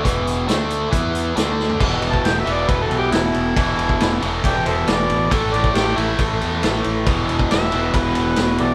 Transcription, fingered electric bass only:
X:1
M:4/4
L:1/8
Q:1/4=137
K:Ador
V:1 name="Fingered electric bass" clef=bass
E,,,2 D,,2 E,,2 D,,2 | E,,, E,,, E,,, E,,, E,,, B,,, E,,, E,,, | E,,, E,,, E,,, E,,, E,,, E,,, E,,, A,,, | A,,, A,,, A,,, A,,, A,,, E,, A,,, A,,, |
E,,, E,,, E,,, E,,, E,,, E,,, z B,,, |]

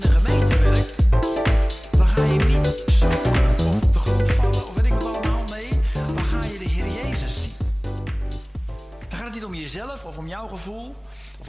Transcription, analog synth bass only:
X:1
M:4/4
L:1/16
Q:"Swing 16ths" 1/4=127
K:G
V:1 name="Analog synth bass" clef=bass
G,,, z G,,,4 z3 A,,, z2 A,,, z3 | D,, z D,,4 z3 E,, z B,,,2 z E,, A,, | G,,, z G,,,4 z3 A,,, z2 A,,, z3 | D,, z D,,4 z3 E,, z B,,,2 z E,,, z |
G,,, z G,,,4 z3 A,,, z2 A,,, z3 | D,, z D,,4 z3 E,, z B,,,2 z E,,, z |]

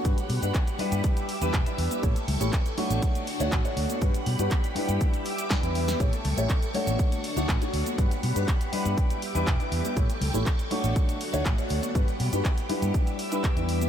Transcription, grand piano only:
X:1
M:4/4
L:1/16
Q:1/4=121
K:Amix
V:1 name="Grand piano"
[G,DFB] z2 [G,DFB] z2 [G,DEB]4 z [G,DEB] z [G,DEB]3 | [A,EGc] z2 [A,EGc] z2 [A,DFc]4 z [A,DFc] z [A,DFc]3 | [G,DFB] z2 [G,DFB] z2 [G,DEB]4 z2 [G,DEB] [G,DEB]3 | [A,EGc] z2 [A,EGc] z2 [A,DFc]4 z [A,DFc] z [A,DFc]3 |
[G,DFB] z2 [G,DFB] z2 [G,DEB]4 z [G,DEB] z [G,DEB]3 | [A,EGc] z2 [A,EGc] z2 [A,DFc]4 z [A,DFc] z [A,DFc]3 | [G,DFB] z2 [G,DFB] z2 [G,DEB]4 z [G,DEB] z [G,DEB]3 |]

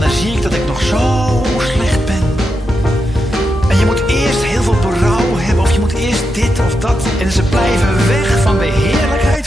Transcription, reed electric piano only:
X:1
M:4/4
L:1/16
Q:"Swing" 1/4=128
K:Ebmix
V:1 name="Reed electric piano"
[CFAc] z [CFAc] z [CFAc] z [CFAc] z [CFAc] z [CFAc] z [CFAc] z [CFAc] z | [B,EGB] z [B,EGB] z [B,EGd] z [B,EGB] z [B,EGB] z [B,EGB] z [B,EGB] z [B,EGc] z | [CFAc] z [CFAc] z [CFAc] z [CFAc] z [CFAc] z [CFAc] z [CFAc] z [CFAB] z | [B,EGB] z [B,EGB] z [B,EGB] z [B,EGB] z [B,EGB] z [B,EGB] z [B,EGB] z [B,EGB] z |
[K:Gm] [B,DGBd] z [B,DGBd] z [B,DGBd] z [B,DGBf] z [B,DGBd] z [B,DGBd] z [B,DGBd] z [B,DGBd] z |]
V:2 name="Reed electric piano" clef=bass
z16 | E,6 z8 z2 | z16 | E,6 z8 z2 |
[K:Gm] G,,6 z8 z2 |]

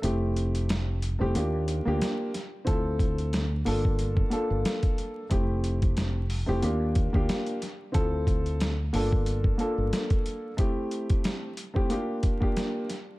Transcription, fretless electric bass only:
X:1
M:4/4
L:1/16
Q:"Swing 16ths" 1/4=91
K:Gdor
V:1 name="Fretless electric bass" clef=bass
F,,,6- F,,, F,,, _E,,3 D,, z4 | D,,6 G,,,4 z G,,, z4 | F,,,6- F,,, F,,, _E,,3 D,, z4 | D,,6 G,,,4 z G,,, z4 |
z16 |]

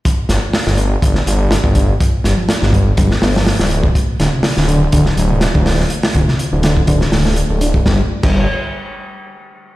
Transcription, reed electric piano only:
X:1
M:4/4
L:1/16
Q:"Swing 16ths" 1/4=123
K:Ddor
V:1 name="Reed electric piano" clef=bass
z16 | z2 G, F, z G, G, z G, z B, F, z G, z2 | z2 D, C, z D, D, z D, z ^F, C, z D, z2 | z2 D, C, z D, D, z D, z D, A, z A, D z |
G, z2 G,2 z8 z3 |]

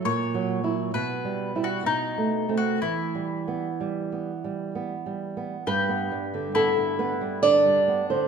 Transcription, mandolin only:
X:1
M:3/4
L:1/16
Q:1/4=66
K:Em
V:1 name="Mandolin"
^c4 B3 F ^D3 F | E8 z4 | [K:G] G4 E4 D4 |]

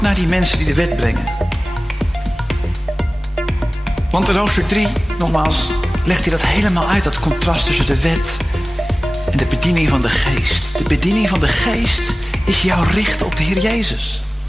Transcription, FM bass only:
X:1
M:4/4
L:1/16
Q:"Swing 16ths" 1/4=122
K:Fm
V:1 name="FM bass" clef=bass
z2 F,,, z2 F,, z4 z F,, z4 | F,,, z F,,, z2 F,, z6 z B,,, z E,,, | z2 F,,, z2 F,, z6 z B,,, F,,, F,, | F,,, z F,,, z2 F,, z6 z B,,, z E,,, |
z2 F,,, z2 F,, z4 z F,, z4 | F,,, z F,,, z2 F,, z6 z B,,, z E,,, | z2 F,,, z2 F,, z4 z F,,, z4 |]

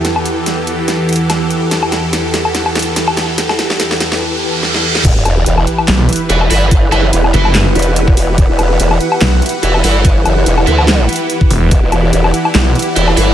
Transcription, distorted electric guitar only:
X:1
M:4/4
L:1/8
Q:"Swing 16ths" 1/4=144
K:Em
V:1 name="Distorted electric guitar"
z8 | z8 | z8 | z6 [EBe] [EBe] |
z [EBe] z [EBe] z4 | z6 [EBe] [EBe] | z3 [EBe] z4 | z6 [EBe] [EBe] |]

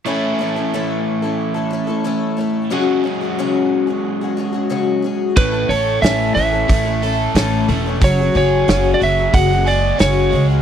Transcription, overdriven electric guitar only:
X:1
M:4/4
L:1/8
Q:1/4=91
K:A
V:1 name="Overdriven electric guitar"
[A,,E,A,CE]8 | [F,G,CF]8 | A,, A C E, A, A C A, | F, G C F, G, G C G, |]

